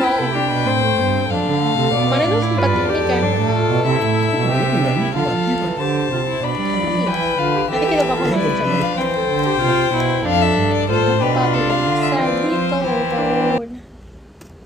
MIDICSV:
0, 0, Header, 1, 5, 480
1, 0, Start_track
1, 0, Tempo, 639659
1, 15, Time_signature, 4, 2, 24, 8
1, 8175, Tempo, 651466
1, 10155, End_track
2, 0, Start_track
2, 0, Title_t, "Violin"
2, 0, Program_c, 0, 40
2, 25, Note_on_c, 0, 79, 75
2, 976, Note_on_c, 0, 77, 73
2, 988, Note_off_c, 0, 79, 0
2, 1932, Note_off_c, 0, 77, 0
2, 1937, Note_on_c, 0, 74, 80
2, 2881, Note_off_c, 0, 74, 0
2, 2899, Note_on_c, 0, 76, 73
2, 3847, Note_off_c, 0, 76, 0
2, 3872, Note_on_c, 0, 77, 62
2, 4322, Note_off_c, 0, 77, 0
2, 4349, Note_on_c, 0, 81, 52
2, 4830, Note_on_c, 0, 83, 58
2, 4842, Note_off_c, 0, 81, 0
2, 5309, Note_on_c, 0, 79, 66
2, 5321, Note_off_c, 0, 83, 0
2, 5543, Note_on_c, 0, 77, 62
2, 5554, Note_off_c, 0, 79, 0
2, 5779, Note_off_c, 0, 77, 0
2, 5783, Note_on_c, 0, 76, 65
2, 6252, Note_off_c, 0, 76, 0
2, 6264, Note_on_c, 0, 74, 63
2, 6498, Note_off_c, 0, 74, 0
2, 6502, Note_on_c, 0, 76, 66
2, 6621, Note_on_c, 0, 77, 71
2, 6632, Note_off_c, 0, 76, 0
2, 6735, Note_on_c, 0, 79, 71
2, 6746, Note_off_c, 0, 77, 0
2, 7691, Note_off_c, 0, 79, 0
2, 7695, Note_on_c, 0, 77, 84
2, 7819, Note_on_c, 0, 76, 75
2, 7830, Note_off_c, 0, 77, 0
2, 8053, Note_off_c, 0, 76, 0
2, 8058, Note_on_c, 0, 74, 78
2, 8172, Note_off_c, 0, 74, 0
2, 8176, Note_on_c, 0, 72, 84
2, 8409, Note_on_c, 0, 71, 77
2, 8420, Note_off_c, 0, 72, 0
2, 8649, Note_on_c, 0, 69, 82
2, 8660, Note_off_c, 0, 71, 0
2, 8769, Note_on_c, 0, 77, 81
2, 8780, Note_off_c, 0, 69, 0
2, 9002, Note_off_c, 0, 77, 0
2, 9007, Note_on_c, 0, 76, 64
2, 9126, Note_off_c, 0, 76, 0
2, 9133, Note_on_c, 0, 74, 75
2, 9368, Note_off_c, 0, 74, 0
2, 9373, Note_on_c, 0, 72, 77
2, 9605, Note_off_c, 0, 72, 0
2, 9609, Note_on_c, 0, 72, 65
2, 10155, Note_off_c, 0, 72, 0
2, 10155, End_track
3, 0, Start_track
3, 0, Title_t, "Violin"
3, 0, Program_c, 1, 40
3, 11, Note_on_c, 1, 71, 59
3, 134, Note_on_c, 1, 69, 53
3, 145, Note_off_c, 1, 71, 0
3, 243, Note_off_c, 1, 69, 0
3, 247, Note_on_c, 1, 67, 55
3, 367, Note_off_c, 1, 67, 0
3, 378, Note_on_c, 1, 71, 62
3, 496, Note_on_c, 1, 72, 68
3, 507, Note_off_c, 1, 71, 0
3, 963, Note_off_c, 1, 72, 0
3, 967, Note_on_c, 1, 69, 68
3, 1437, Note_off_c, 1, 69, 0
3, 1448, Note_on_c, 1, 74, 73
3, 1935, Note_on_c, 1, 71, 71
3, 1946, Note_off_c, 1, 74, 0
3, 2158, Note_off_c, 1, 71, 0
3, 2163, Note_on_c, 1, 69, 72
3, 3353, Note_off_c, 1, 69, 0
3, 3379, Note_on_c, 1, 67, 64
3, 3854, Note_off_c, 1, 67, 0
3, 3866, Note_on_c, 1, 69, 58
3, 4350, Note_on_c, 1, 72, 51
3, 4361, Note_off_c, 1, 69, 0
3, 4822, Note_on_c, 1, 74, 61
3, 4833, Note_off_c, 1, 72, 0
3, 5303, Note_on_c, 1, 71, 63
3, 5314, Note_off_c, 1, 74, 0
3, 5774, Note_off_c, 1, 71, 0
3, 5779, Note_on_c, 1, 67, 53
3, 6023, Note_on_c, 1, 69, 56
3, 6034, Note_off_c, 1, 67, 0
3, 6256, Note_off_c, 1, 69, 0
3, 6261, Note_on_c, 1, 71, 62
3, 6725, Note_off_c, 1, 71, 0
3, 6729, Note_on_c, 1, 72, 72
3, 7673, Note_off_c, 1, 72, 0
3, 7688, Note_on_c, 1, 69, 73
3, 8164, Note_off_c, 1, 69, 0
3, 8177, Note_on_c, 1, 69, 68
3, 8407, Note_off_c, 1, 69, 0
3, 8412, Note_on_c, 1, 67, 57
3, 8517, Note_off_c, 1, 67, 0
3, 8522, Note_on_c, 1, 65, 71
3, 9586, Note_off_c, 1, 65, 0
3, 9608, Note_on_c, 1, 67, 62
3, 10155, Note_off_c, 1, 67, 0
3, 10155, End_track
4, 0, Start_track
4, 0, Title_t, "Viola"
4, 0, Program_c, 2, 41
4, 24, Note_on_c, 2, 64, 75
4, 264, Note_on_c, 2, 62, 67
4, 275, Note_off_c, 2, 64, 0
4, 495, Note_on_c, 2, 60, 60
4, 506, Note_off_c, 2, 62, 0
4, 623, Note_on_c, 2, 57, 59
4, 634, Note_off_c, 2, 60, 0
4, 745, Note_on_c, 2, 59, 60
4, 756, Note_off_c, 2, 57, 0
4, 858, Note_off_c, 2, 59, 0
4, 863, Note_on_c, 2, 60, 59
4, 908, Note_off_c, 2, 60, 0
4, 980, Note_on_c, 2, 62, 65
4, 1209, Note_off_c, 2, 62, 0
4, 1223, Note_on_c, 2, 57, 62
4, 1459, Note_on_c, 2, 59, 72
4, 1470, Note_off_c, 2, 57, 0
4, 1571, Note_off_c, 2, 59, 0
4, 1576, Note_on_c, 2, 60, 71
4, 1623, Note_off_c, 2, 60, 0
4, 1692, Note_on_c, 2, 62, 71
4, 1818, Note_on_c, 2, 64, 69
4, 1830, Note_off_c, 2, 62, 0
4, 1935, Note_on_c, 2, 65, 73
4, 1947, Note_off_c, 2, 64, 0
4, 2174, Note_on_c, 2, 67, 73
4, 2185, Note_off_c, 2, 65, 0
4, 2421, Note_on_c, 2, 62, 61
4, 2432, Note_off_c, 2, 67, 0
4, 2653, Note_off_c, 2, 62, 0
4, 2658, Note_on_c, 2, 65, 65
4, 2893, Note_off_c, 2, 65, 0
4, 2905, Note_on_c, 2, 64, 72
4, 3376, Note_off_c, 2, 64, 0
4, 3386, Note_on_c, 2, 60, 63
4, 3620, Note_off_c, 2, 60, 0
4, 3627, Note_on_c, 2, 62, 58
4, 3738, Note_off_c, 2, 62, 0
4, 3742, Note_on_c, 2, 64, 71
4, 3862, Note_off_c, 2, 64, 0
4, 3871, Note_on_c, 2, 65, 58
4, 4321, Note_off_c, 2, 65, 0
4, 4356, Note_on_c, 2, 67, 49
4, 4588, Note_off_c, 2, 67, 0
4, 4594, Note_on_c, 2, 65, 54
4, 4641, Note_off_c, 2, 65, 0
4, 4710, Note_on_c, 2, 64, 51
4, 4827, Note_off_c, 2, 64, 0
4, 4832, Note_on_c, 2, 62, 59
4, 5300, Note_off_c, 2, 62, 0
4, 5316, Note_on_c, 2, 64, 59
4, 5547, Note_off_c, 2, 64, 0
4, 5550, Note_on_c, 2, 65, 60
4, 5666, Note_off_c, 2, 65, 0
4, 5671, Note_on_c, 2, 67, 59
4, 5718, Note_off_c, 2, 67, 0
4, 5792, Note_on_c, 2, 69, 72
4, 5904, Note_on_c, 2, 67, 67
4, 5916, Note_off_c, 2, 69, 0
4, 6135, Note_off_c, 2, 67, 0
4, 6139, Note_on_c, 2, 65, 64
4, 6256, Note_off_c, 2, 65, 0
4, 6260, Note_on_c, 2, 64, 65
4, 6496, Note_off_c, 2, 64, 0
4, 6503, Note_on_c, 2, 62, 61
4, 6732, Note_off_c, 2, 62, 0
4, 6737, Note_on_c, 2, 60, 69
4, 6785, Note_off_c, 2, 60, 0
4, 6860, Note_on_c, 2, 69, 66
4, 7096, Note_on_c, 2, 67, 71
4, 7107, Note_off_c, 2, 69, 0
4, 7211, Note_off_c, 2, 67, 0
4, 7215, Note_on_c, 2, 65, 91
4, 7448, Note_off_c, 2, 65, 0
4, 7453, Note_on_c, 2, 64, 81
4, 7693, Note_on_c, 2, 62, 75
4, 7704, Note_off_c, 2, 64, 0
4, 8171, Note_off_c, 2, 62, 0
4, 8175, Note_on_c, 2, 65, 67
4, 8404, Note_off_c, 2, 65, 0
4, 8408, Note_on_c, 2, 62, 74
4, 9113, Note_off_c, 2, 62, 0
4, 9134, Note_on_c, 2, 60, 69
4, 9605, Note_off_c, 2, 60, 0
4, 9614, Note_on_c, 2, 64, 65
4, 9859, Note_on_c, 2, 62, 61
4, 9871, Note_off_c, 2, 64, 0
4, 10099, Note_on_c, 2, 60, 55
4, 10110, Note_off_c, 2, 62, 0
4, 10155, Note_off_c, 2, 60, 0
4, 10155, End_track
5, 0, Start_track
5, 0, Title_t, "Cello"
5, 0, Program_c, 3, 42
5, 135, Note_on_c, 3, 48, 69
5, 378, Note_on_c, 3, 47, 77
5, 390, Note_off_c, 3, 48, 0
5, 491, Note_on_c, 3, 45, 80
5, 502, Note_off_c, 3, 47, 0
5, 729, Note_off_c, 3, 45, 0
5, 734, Note_on_c, 3, 43, 79
5, 967, Note_off_c, 3, 43, 0
5, 975, Note_on_c, 3, 41, 67
5, 1022, Note_off_c, 3, 41, 0
5, 1095, Note_on_c, 3, 50, 74
5, 1327, Note_off_c, 3, 50, 0
5, 1331, Note_on_c, 3, 48, 82
5, 1447, Note_off_c, 3, 48, 0
5, 1454, Note_on_c, 3, 47, 76
5, 1685, Note_off_c, 3, 47, 0
5, 1690, Note_on_c, 3, 45, 75
5, 1933, Note_on_c, 3, 43, 89
5, 1945, Note_off_c, 3, 45, 0
5, 2048, Note_on_c, 3, 40, 73
5, 2059, Note_off_c, 3, 43, 0
5, 2289, Note_on_c, 3, 41, 75
5, 2300, Note_off_c, 3, 40, 0
5, 2412, Note_on_c, 3, 43, 81
5, 2423, Note_off_c, 3, 41, 0
5, 2537, Note_on_c, 3, 45, 83
5, 2548, Note_off_c, 3, 43, 0
5, 2773, Note_off_c, 3, 45, 0
5, 2778, Note_on_c, 3, 47, 78
5, 2895, Note_off_c, 3, 47, 0
5, 2899, Note_on_c, 3, 48, 84
5, 3017, Note_off_c, 3, 48, 0
5, 3024, Note_on_c, 3, 45, 72
5, 3257, Note_off_c, 3, 45, 0
5, 3262, Note_on_c, 3, 47, 78
5, 3383, Note_on_c, 3, 48, 80
5, 3395, Note_off_c, 3, 47, 0
5, 3860, Note_off_c, 3, 48, 0
5, 3865, Note_on_c, 3, 50, 73
5, 3913, Note_off_c, 3, 50, 0
5, 3982, Note_on_c, 3, 53, 59
5, 4228, Note_on_c, 3, 52, 64
5, 4239, Note_off_c, 3, 53, 0
5, 4343, Note_off_c, 3, 52, 0
5, 4348, Note_on_c, 3, 50, 70
5, 4584, Note_off_c, 3, 50, 0
5, 4589, Note_on_c, 3, 48, 61
5, 4820, Note_off_c, 3, 48, 0
5, 4825, Note_on_c, 3, 47, 66
5, 4944, Note_off_c, 3, 47, 0
5, 4947, Note_on_c, 3, 55, 64
5, 5182, Note_on_c, 3, 53, 59
5, 5194, Note_off_c, 3, 55, 0
5, 5300, Note_off_c, 3, 53, 0
5, 5305, Note_on_c, 3, 52, 61
5, 5538, Note_off_c, 3, 52, 0
5, 5543, Note_on_c, 3, 50, 66
5, 5776, Note_off_c, 3, 50, 0
5, 5780, Note_on_c, 3, 52, 68
5, 6261, Note_on_c, 3, 55, 71
5, 6272, Note_off_c, 3, 52, 0
5, 6489, Note_off_c, 3, 55, 0
5, 6493, Note_on_c, 3, 53, 69
5, 6732, Note_off_c, 3, 53, 0
5, 6738, Note_on_c, 3, 52, 61
5, 6970, Note_off_c, 3, 52, 0
5, 6974, Note_on_c, 3, 50, 75
5, 7209, Note_off_c, 3, 50, 0
5, 7214, Note_on_c, 3, 48, 67
5, 7446, Note_off_c, 3, 48, 0
5, 7450, Note_on_c, 3, 47, 72
5, 7686, Note_off_c, 3, 47, 0
5, 7691, Note_on_c, 3, 41, 82
5, 7928, Note_off_c, 3, 41, 0
5, 7932, Note_on_c, 3, 43, 71
5, 8174, Note_on_c, 3, 45, 72
5, 8185, Note_off_c, 3, 43, 0
5, 8413, Note_on_c, 3, 47, 75
5, 8424, Note_off_c, 3, 45, 0
5, 8645, Note_on_c, 3, 48, 68
5, 8657, Note_off_c, 3, 47, 0
5, 8889, Note_on_c, 3, 50, 75
5, 8901, Note_off_c, 3, 48, 0
5, 9133, Note_on_c, 3, 52, 65
5, 9144, Note_off_c, 3, 50, 0
5, 9366, Note_off_c, 3, 52, 0
5, 9371, Note_on_c, 3, 53, 65
5, 9613, Note_on_c, 3, 52, 76
5, 9624, Note_off_c, 3, 53, 0
5, 10155, Note_off_c, 3, 52, 0
5, 10155, End_track
0, 0, End_of_file